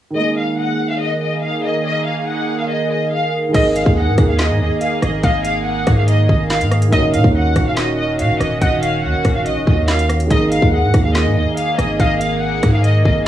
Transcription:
0.11 D#3 G#3
0.16 D#3 A#3 G#4 D#5
0.22 G#4
0.38 F5
0.59 F#5
0.90 F5
1.01 D#5
1.22 D#5
1.43 F5
1.64 D#5
1.85 D#5
2.07 F5
2.28 F#5
2.59 F5
2.70 D#5
2.91 D#5
3.12 F5
3.49 D#3 G#3
3.54 G#1 D#3 A#3 G#4 D#5, kick, closed hi-hat, crash
3.59 A#4
3.75 F5, closed hi-hat
3.86 D#2, kick
3.97 F#5
4.07 G#2
4.18 D#2, kick, cross-stick, closed hi-hat
4.29 F5
4.39 D#5, snare, clap, closed hi-hat
4.50 G#2
4.60 D#2 D#5
4.81 F5, closed hi-hat
5.02 G#1 D#5, cross-stick, closed hi-hat
5.24 G#1 D#5 F5, kick, closed hi-hat
5.45 F5, closed hi-hat
5.66 F#5
5.87 G#2, kick, cross-stick, closed hi-hat
5.97 F5
6.08 D#5, closed hi-hat
6.29 G#1 D#5, kick
6.50 F5, snare, clap, closed hi-hat
6.61 G#2, closed hi-hat
6.71 cross-stick, closed hi-hat
6.82 closed hi-hat
6.88 D#3 A#3
6.92 D#1 C#4 F#4 D#5, kick, closed hi-hat
6.99 A#4
7.14 A#2 F5, closed hi-hat
7.24 D#2, kick
7.35 F#5
7.56 D#1, kick, cross-stick, closed hi-hat
7.67 F5
7.77 D#5, snare, clap, closed hi-hat
7.98 D#5
8.19 A#2 F5, closed hi-hat
8.30 D#1
8.40 D#1 D#5, cross-stick, closed hi-hat
8.62 D#1 D#5 F#5, kick, closed hi-hat
8.83 F5, closed hi-hat
9.04 D#2 F#5
9.14 D#1
9.25 D#1, kick, cross-stick, closed hi-hat
9.35 F5
9.46 A#1 D#5, closed hi-hat
9.57 D#1
9.67 D#2 D#5, kick
9.88 F5, snare, clap, closed hi-hat
9.99 closed hi-hat
10.09 cross-stick, closed hi-hat
10.20 closed hi-hat
10.25 D#3 G#3
10.30 G#1 A#3 G#4 D#5, kick, closed hi-hat
10.36 A#4
10.52 F5, closed hi-hat
10.62 D#2, kick
10.73 F#5
10.83 G#2
10.94 D#2, kick, cross-stick, closed hi-hat
11.05 F5
11.15 D#5, snare, clap, closed hi-hat
11.26 G#2
11.36 D#2 D#5
11.57 F5, closed hi-hat
11.79 G#1 D#5, cross-stick, closed hi-hat
12.00 G#1 D#5 F5, kick, closed hi-hat
12.21 F5, closed hi-hat
12.42 F#5
12.63 G#2, kick, cross-stick, closed hi-hat
12.73 F5
12.84 D#5, closed hi-hat
13.05 G#1 D#5, kick

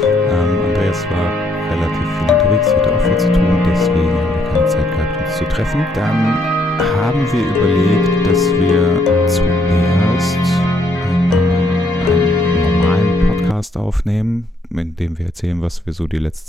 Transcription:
Already playing: G#3 F4
0.03 G#2 D#3 C4 C5
0.42 G#3
0.80 D#3
1.16 G#3
1.53 C4
1.91 G#3
2.28 A#2 D3 A#3 D5
2.65 D4 C5
3.03 F3 A#4
3.40 D4
3.77 F4 A#4
4.16 D4
4.53 D#3 C4 C5
4.91 C4
5.28 D#3
5.66 C4 A#5
5.79 G#5
6.03 D#3 A#3 G4 G5
6.24 D#5
6.43 D#4 D#5
6.80 A#2 C#3 F4 A#4
7.20 C#4
7.55 F3 G#4
7.93 C#4 G4
8.30 F4 G#4
8.69 C#4 G#4
9.06 F2 C3 G#3 F4 C5
9.46 F3
9.83 C3
10.19 F3
10.58 G#3
10.94 F3
11.30 F2 C#3 A#3 F4 A#4
11.68 F3
12.06 C#3 G#4
12.44 F3
12.82 C#4 A#4
13.20 F3

